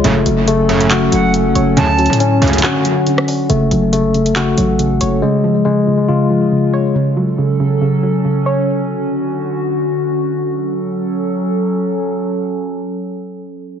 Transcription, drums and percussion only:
0.04 closed hi-hat
0.26 closed hi-hat
0.48 closed hi-hat
0.69 closed hi-hat
0.81 closed hi-hat
0.91 clap, closed hi-hat
1.12 closed hi-hat
1.34 closed hi-hat
1.55 closed hi-hat
1.77 closed hi-hat
1.99 closed hi-hat
2.06 closed hi-hat
2.13 closed hi-hat
2.20 closed hi-hat
2.42 closed hi-hat, open hi-hat
2.48 closed hi-hat
2.53 closed hi-hat
2.58 closed hi-hat
2.63 clap
2.85 closed hi-hat
3.07 closed hi-hat
3.18 cross-stick
3.28 open hi-hat
3.50 closed hi-hat
3.71 closed hi-hat
3.93 closed hi-hat
4.14 closed hi-hat
4.26 closed hi-hat
4.36 clap, closed hi-hat
4.58 closed hi-hat
4.79 closed hi-hat
5.01 closed hi-hat

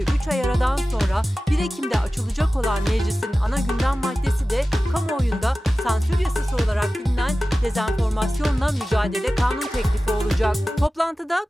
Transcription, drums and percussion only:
0.07 kick, snare, tambourine, cowbell
0.20 closed hi-hat, low woodblock
0.31 open hi-hat, tambourine, low conga
0.44 closed hi-hat
0.54 kick, tambourine
0.67 closed hi-hat
0.77 open hi-hat, tambourine, low woodblock
0.90 snare, closed hi-hat
1.01 kick, snare, tambourine
1.14 snare
1.24 open hi-hat, tambourine
1.37 closed hi-hat, cowbell, low woodblock
1.47 kick, tambourine
1.60 low conga
1.71 open hi-hat, tambourine
1.83 closed hi-hat
1.93 kick, snare, tambourine, low woodblock
2.06 closed hi-hat
2.17 open hi-hat, tambourine
2.29 snare, closed hi-hat
2.40 kick, cross-stick, tambourine, cowbell, low woodblock
2.53 closed hi-hat
2.64 cross-stick, open hi-hat
2.76 closed hi-hat
2.87 kick, snare, tambourine
2.99 cross-stick, closed hi-hat, low woodblock
3.10 open hi-hat, tambourine
3.23 cross-stick, closed hi-hat
3.33 kick, tambourine
3.46 cross-stick, snare
3.57 open hi-hat, tambourine, low conga, low woodblock
3.69 cross-stick, snare, closed hi-hat, cowbell
3.79 kick, snare, tambourine
3.92 closed hi-hat
4.03 cross-stick, open hi-hat, tambourine, low conga
4.16 closed hi-hat, low woodblock
4.26 kick, cross-stick, tambourine
4.39 closed hi-hat
4.50 cross-stick, open hi-hat, tambourine
4.61 snare, closed hi-hat
4.73 kick, cross-stick, snare, tambourine, low woodblock
4.85 snare
4.96 open hi-hat, tambourine, cowbell
5.09 cross-stick, closed hi-hat
5.19 kick, tambourine
5.32 cross-stick, low conga, low woodblock
5.42 open hi-hat, tambourine
5.55 cross-stick, closed hi-hat
5.66 kick, snare, tambourine
5.78 cross-stick, closed hi-hat
5.89 open hi-hat, tambourine, low woodblock
6.02 snare, closed hi-hat
6.12 kick, cross-stick, tambourine
6.25 closed hi-hat, cowbell
6.36 cross-stick, open hi-hat
6.48 closed hi-hat, low woodblock
6.59 kick, cross-stick, snare, tambourine
6.72 closed hi-hat
6.82 cross-stick, open hi-hat, tambourine
6.95 closed hi-hat
7.05 kick, tambourine, low woodblock
7.18 cross-stick, snare
7.29 open hi-hat, tambourine, low conga
7.41 cross-stick, snare, closed hi-hat
7.52 kick, snare, tambourine, cowbell
7.65 cross-stick, closed hi-hat, low woodblock
7.75 open hi-hat, tambourine, low conga
7.88 cross-stick, closed hi-hat
7.98 kick, tambourine
8.11 closed hi-hat
8.22 cross-stick, open hi-hat, tambourine, low conga, low woodblock
8.34 snare, closed hi-hat
8.45 kick, cross-stick, snare, tambourine
8.57 kick, snare, closed hi-hat
8.68 open hi-hat, tambourine
8.74 snare, tambourine
8.81 snare, closed hi-hat, tambourine, cowbell, low woodblock
8.86 snare, tambourine
8.91 kick, cross-stick, tambourine
9.04 low conga
9.15 open hi-hat, tambourine
9.27 cross-stick, closed hi-hat
9.38 kick, snare, tambourine, low woodblock
9.51 cross-stick, closed hi-hat
9.61 snare, open hi-hat, tambourine
9.74 cross-stick, snare, closed hi-hat, tambourine
9.84 kick, cross-stick, tambourine, cowbell, cabasa, low woodblock
9.97 closed hi-hat, cabasa
10.08 cross-stick, open hi-hat, cabasa
10.20 closed hi-hat, cabasa
10.31 kick, snare, tambourine, cabasa
10.44 cross-stick, closed hi-hat, low woodblock
10.54 open hi-hat, tambourine, cabasa
10.67 cross-stick, closed hi-hat, cabasa
10.77 kick, tambourine, cabasa

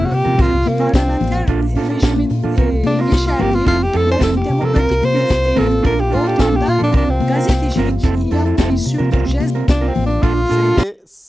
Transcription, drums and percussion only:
0.11 open hi-hat
0.25 closed hi-hat, low conga
0.38 kick, closed hi-hat
0.53 muted conga
0.66 open hi-hat, high conga
0.81 closed hi-hat
0.94 kick, snare, closed hi-hat, tambourine, muted conga
1.08 snare
1.20 open hi-hat, high conga, low conga
1.34 closed hi-hat
1.47 kick, closed hi-hat, muted conga
1.62 muted conga
1.75 open hi-hat
1.90 closed hi-hat
2.02 kick, snare, closed hi-hat, tambourine, muted conga
2.16 muted conga, high conga
2.30 open hi-hat
2.43 closed hi-hat, low conga
2.56 kick, closed hi-hat
2.84 open hi-hat, high conga
2.99 closed hi-hat
3.11 kick, snare, closed hi-hat, tambourine, muted conga
3.26 muted conga
3.38 open hi-hat, high conga, low conga
3.53 closed hi-hat
3.66 kick, closed hi-hat
3.81 muted conga
3.94 open hi-hat
4.09 closed hi-hat
4.21 kick, snare, closed hi-hat, tambourine, muted conga
4.34 muted conga, high conga
4.48 open hi-hat
4.62 closed hi-hat, low conga
4.75 kick, closed hi-hat
4.90 muted conga
5.02 open hi-hat, high conga
5.17 closed hi-hat
5.29 kick, snare, closed hi-hat, tambourine, muted conga
5.44 snare
5.56 open hi-hat, high conga, low conga
5.71 closed hi-hat
5.84 kick, closed hi-hat, muted conga
5.99 muted conga
6.12 open hi-hat
6.26 closed hi-hat
6.39 kick, snare, closed hi-hat, tambourine, muted conga
6.53 high conga
6.67 open hi-hat
6.80 closed hi-hat, low conga
6.92 kick, closed hi-hat
7.20 open hi-hat, high conga
7.35 closed hi-hat
7.48 kick, snare, closed hi-hat, tambourine
7.63 snare, muted conga
7.75 open hi-hat, high conga, low conga
7.91 closed hi-hat
8.04 kick, closed hi-hat
8.18 muted conga
8.31 open hi-hat
8.46 closed hi-hat
8.57 kick, snare, closed hi-hat, tambourine, muted conga
8.72 muted conga, high conga
8.86 open hi-hat
8.99 closed hi-hat, low conga
9.12 kick, closed hi-hat, muted conga
9.40 open hi-hat, high conga
9.55 closed hi-hat
9.68 kick, snare, closed hi-hat, tambourine
9.82 snare, muted conga
9.95 open hi-hat, high conga, low conga
10.10 closed hi-hat
10.23 kick, closed hi-hat
10.37 muted conga
10.51 open hi-hat
10.65 closed hi-hat
10.77 kick, snare, closed hi-hat, tambourine, muted conga

